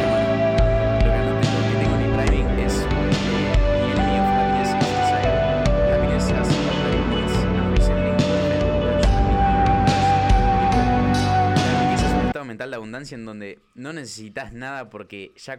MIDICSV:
0, 0, Header, 1, 5, 480
1, 0, Start_track
1, 0, Tempo, 845070
1, 1291, Time_signature, 4, 2, 24, 8
1, 6999, End_track
2, 0, Start_track
2, 0, Title_t, "Soft synth lead"
2, 0, Program_c, 0, 80
2, 0, Note_on_c, 0, 76, 94
2, 1031, Note_off_c, 0, 76, 0
2, 1986, Note_on_c, 0, 76, 58
2, 2025, Note_on_c, 0, 74, 90
2, 2034, Note_off_c, 0, 76, 0
2, 2263, Note_on_c, 0, 79, 99
2, 2272, Note_off_c, 0, 74, 0
2, 2712, Note_off_c, 0, 79, 0
2, 2712, Note_on_c, 0, 79, 70
2, 2737, Note_on_c, 0, 78, 104
2, 2746, Note_off_c, 0, 79, 0
2, 2982, Note_on_c, 0, 76, 89
2, 2991, Note_off_c, 0, 78, 0
2, 3213, Note_off_c, 0, 76, 0
2, 3217, Note_on_c, 0, 74, 79
2, 3671, Note_off_c, 0, 74, 0
2, 4423, Note_on_c, 0, 74, 84
2, 5139, Note_on_c, 0, 79, 108
2, 5148, Note_off_c, 0, 74, 0
2, 6097, Note_on_c, 0, 78, 102
2, 6105, Note_off_c, 0, 79, 0
2, 6999, Note_off_c, 0, 78, 0
2, 6999, End_track
3, 0, Start_track
3, 0, Title_t, "Clean electric guitar"
3, 0, Program_c, 1, 27
3, 0, Note_on_c, 1, 45, 68
3, 0, Note_on_c, 1, 55, 56
3, 0, Note_on_c, 1, 61, 50
3, 0, Note_on_c, 1, 67, 62
3, 85, Note_off_c, 1, 61, 0
3, 92, Note_on_c, 1, 61, 55
3, 210, Note_off_c, 1, 67, 0
3, 213, Note_on_c, 1, 67, 63
3, 325, Note_off_c, 1, 45, 0
3, 332, Note_on_c, 1, 45, 67
3, 445, Note_off_c, 1, 61, 0
3, 452, Note_on_c, 1, 61, 47
3, 569, Note_off_c, 1, 55, 0
3, 571, Note_on_c, 1, 55, 55
3, 687, Note_off_c, 1, 61, 0
3, 693, Note_on_c, 1, 61, 55
3, 806, Note_off_c, 1, 55, 0
3, 808, Note_on_c, 1, 55, 53
3, 929, Note_off_c, 1, 67, 0
3, 932, Note_on_c, 1, 67, 57
3, 1046, Note_off_c, 1, 61, 0
3, 1053, Note_on_c, 1, 61, 52
3, 1169, Note_off_c, 1, 67, 0
3, 1171, Note_on_c, 1, 67, 55
3, 1291, Note_off_c, 1, 55, 0
3, 1291, Note_on_c, 1, 55, 69
3, 1339, Note_off_c, 1, 45, 0
3, 1340, Note_off_c, 1, 61, 0
3, 1411, Note_off_c, 1, 67, 0
3, 1413, Note_on_c, 1, 66, 52
3, 1533, Note_on_c, 1, 62, 53
3, 1651, Note_off_c, 1, 66, 0
3, 1653, Note_on_c, 1, 66, 53
3, 1773, Note_off_c, 1, 62, 0
3, 1775, Note_on_c, 1, 62, 53
3, 1894, Note_on_c, 1, 71, 58
3, 2013, Note_off_c, 1, 66, 0
3, 2015, Note_on_c, 1, 66, 53
3, 2129, Note_off_c, 1, 71, 0
3, 2131, Note_on_c, 1, 71, 63
3, 2246, Note_off_c, 1, 55, 0
3, 2253, Note_on_c, 1, 55, 73
3, 2488, Note_off_c, 1, 62, 0
3, 2490, Note_on_c, 1, 62, 50
3, 2608, Note_off_c, 1, 66, 0
3, 2610, Note_on_c, 1, 66, 57
3, 2728, Note_off_c, 1, 62, 0
3, 2730, Note_on_c, 1, 62, 60
3, 2848, Note_off_c, 1, 71, 0
3, 2850, Note_on_c, 1, 71, 56
3, 2970, Note_off_c, 1, 66, 0
3, 2972, Note_on_c, 1, 66, 54
3, 3088, Note_off_c, 1, 71, 0
3, 3090, Note_on_c, 1, 71, 55
3, 3208, Note_off_c, 1, 55, 0
3, 3210, Note_on_c, 1, 54, 69
3, 3330, Note_off_c, 1, 66, 0
3, 3333, Note_on_c, 1, 66, 54
3, 3448, Note_off_c, 1, 62, 0
3, 3450, Note_on_c, 1, 62, 52
3, 3567, Note_off_c, 1, 66, 0
3, 3569, Note_on_c, 1, 66, 54
3, 3688, Note_off_c, 1, 62, 0
3, 3690, Note_on_c, 1, 62, 54
3, 3806, Note_off_c, 1, 71, 0
3, 3808, Note_on_c, 1, 71, 62
3, 3927, Note_off_c, 1, 66, 0
3, 3929, Note_on_c, 1, 66, 55
3, 4045, Note_off_c, 1, 71, 0
3, 4047, Note_on_c, 1, 71, 61
3, 4167, Note_off_c, 1, 54, 0
3, 4169, Note_on_c, 1, 54, 67
3, 4287, Note_off_c, 1, 66, 0
3, 4289, Note_on_c, 1, 66, 46
3, 4405, Note_off_c, 1, 62, 0
3, 4408, Note_on_c, 1, 62, 50
3, 4526, Note_off_c, 1, 66, 0
3, 4529, Note_on_c, 1, 66, 55
3, 4651, Note_off_c, 1, 62, 0
3, 4653, Note_on_c, 1, 62, 57
3, 4768, Note_off_c, 1, 71, 0
3, 4771, Note_on_c, 1, 71, 59
3, 4887, Note_off_c, 1, 66, 0
3, 4889, Note_on_c, 1, 66, 54
3, 5006, Note_off_c, 1, 71, 0
3, 5008, Note_on_c, 1, 71, 55
3, 5130, Note_on_c, 1, 43, 81
3, 5371, Note_off_c, 1, 54, 0
3, 5371, Note_on_c, 1, 54, 59
3, 5611, Note_off_c, 1, 66, 0
3, 5613, Note_off_c, 1, 62, 0
3, 5613, Note_on_c, 1, 62, 67
3, 5843, Note_off_c, 1, 54, 0
3, 5850, Note_on_c, 1, 54, 62
3, 6089, Note_on_c, 1, 59, 63
3, 6322, Note_off_c, 1, 54, 0
3, 6329, Note_on_c, 1, 54, 58
3, 6565, Note_off_c, 1, 59, 0
3, 6571, Note_on_c, 1, 59, 63
3, 6803, Note_off_c, 1, 54, 0
3, 6810, Note_on_c, 1, 54, 60
3, 6996, Note_off_c, 1, 71, 0
3, 6999, Note_off_c, 1, 43, 0
3, 6999, Note_off_c, 1, 54, 0
3, 6999, Note_off_c, 1, 59, 0
3, 6999, Note_off_c, 1, 62, 0
3, 6999, End_track
4, 0, Start_track
4, 0, Title_t, "Analog synth pad"
4, 0, Program_c, 2, 89
4, 0, Note_on_c, 2, 45, 75
4, 0, Note_on_c, 2, 52, 71
4, 0, Note_on_c, 2, 61, 74
4, 0, Note_on_c, 2, 67, 86
4, 1271, Note_off_c, 2, 67, 0
4, 1272, Note_off_c, 2, 52, 0
4, 1272, Note_off_c, 2, 61, 0
4, 1273, Note_off_c, 2, 45, 0
4, 1290, Note_on_c, 2, 62, 86
4, 1292, Note_on_c, 2, 43, 80
4, 1292, Note_on_c, 2, 50, 76
4, 1292, Note_on_c, 2, 59, 75
4, 3191, Note_off_c, 2, 62, 0
4, 3192, Note_off_c, 2, 43, 0
4, 3211, Note_on_c, 2, 57, 75
4, 3214, Note_on_c, 2, 42, 82
4, 5109, Note_off_c, 2, 50, 0
4, 5109, Note_off_c, 2, 59, 0
4, 5112, Note_off_c, 2, 57, 0
4, 5113, Note_off_c, 2, 42, 0
4, 5127, Note_on_c, 2, 43, 80
4, 5127, Note_on_c, 2, 59, 87
4, 5128, Note_on_c, 2, 50, 82
4, 5129, Note_on_c, 2, 54, 82
4, 6999, Note_off_c, 2, 43, 0
4, 6999, Note_off_c, 2, 50, 0
4, 6999, Note_off_c, 2, 54, 0
4, 6999, Note_off_c, 2, 59, 0
4, 6999, End_track
5, 0, Start_track
5, 0, Title_t, "Drums"
5, 330, Note_on_c, 9, 43, 59
5, 332, Note_on_c, 9, 36, 85
5, 387, Note_off_c, 9, 43, 0
5, 389, Note_off_c, 9, 36, 0
5, 571, Note_on_c, 9, 36, 77
5, 628, Note_off_c, 9, 36, 0
5, 812, Note_on_c, 9, 38, 104
5, 869, Note_off_c, 9, 38, 0
5, 1052, Note_on_c, 9, 43, 53
5, 1108, Note_off_c, 9, 43, 0
5, 1291, Note_on_c, 9, 43, 97
5, 1292, Note_on_c, 9, 36, 92
5, 1348, Note_off_c, 9, 36, 0
5, 1348, Note_off_c, 9, 43, 0
5, 1652, Note_on_c, 9, 43, 56
5, 1709, Note_off_c, 9, 43, 0
5, 1772, Note_on_c, 9, 38, 99
5, 1829, Note_off_c, 9, 38, 0
5, 2012, Note_on_c, 9, 36, 78
5, 2069, Note_off_c, 9, 36, 0
5, 2252, Note_on_c, 9, 43, 58
5, 2308, Note_off_c, 9, 43, 0
5, 2733, Note_on_c, 9, 38, 99
5, 2789, Note_off_c, 9, 38, 0
5, 2974, Note_on_c, 9, 43, 52
5, 3030, Note_off_c, 9, 43, 0
5, 3213, Note_on_c, 9, 36, 93
5, 3214, Note_on_c, 9, 43, 94
5, 3270, Note_off_c, 9, 36, 0
5, 3270, Note_off_c, 9, 43, 0
5, 3575, Note_on_c, 9, 43, 56
5, 3632, Note_off_c, 9, 43, 0
5, 3693, Note_on_c, 9, 38, 94
5, 3750, Note_off_c, 9, 38, 0
5, 3933, Note_on_c, 9, 43, 54
5, 3990, Note_off_c, 9, 43, 0
5, 4172, Note_on_c, 9, 43, 56
5, 4229, Note_off_c, 9, 43, 0
5, 4411, Note_on_c, 9, 36, 72
5, 4467, Note_off_c, 9, 36, 0
5, 4652, Note_on_c, 9, 38, 102
5, 4709, Note_off_c, 9, 38, 0
5, 4890, Note_on_c, 9, 43, 56
5, 4947, Note_off_c, 9, 43, 0
5, 5130, Note_on_c, 9, 43, 111
5, 5130, Note_on_c, 9, 54, 64
5, 5131, Note_on_c, 9, 36, 108
5, 5187, Note_off_c, 9, 36, 0
5, 5187, Note_off_c, 9, 43, 0
5, 5187, Note_off_c, 9, 54, 0
5, 5489, Note_on_c, 9, 43, 59
5, 5546, Note_off_c, 9, 43, 0
5, 5608, Note_on_c, 9, 38, 117
5, 5609, Note_on_c, 9, 54, 83
5, 5665, Note_off_c, 9, 38, 0
5, 5666, Note_off_c, 9, 54, 0
5, 5848, Note_on_c, 9, 43, 64
5, 5848, Note_on_c, 9, 54, 61
5, 5850, Note_on_c, 9, 36, 91
5, 5904, Note_off_c, 9, 43, 0
5, 5904, Note_off_c, 9, 54, 0
5, 5907, Note_off_c, 9, 36, 0
5, 6090, Note_on_c, 9, 43, 64
5, 6090, Note_on_c, 9, 54, 61
5, 6147, Note_off_c, 9, 43, 0
5, 6147, Note_off_c, 9, 54, 0
5, 6329, Note_on_c, 9, 54, 68
5, 6385, Note_off_c, 9, 54, 0
5, 6568, Note_on_c, 9, 38, 116
5, 6568, Note_on_c, 9, 54, 94
5, 6625, Note_off_c, 9, 38, 0
5, 6625, Note_off_c, 9, 54, 0
5, 6808, Note_on_c, 9, 43, 59
5, 6808, Note_on_c, 9, 54, 65
5, 6865, Note_off_c, 9, 43, 0
5, 6865, Note_off_c, 9, 54, 0
5, 6999, End_track
0, 0, End_of_file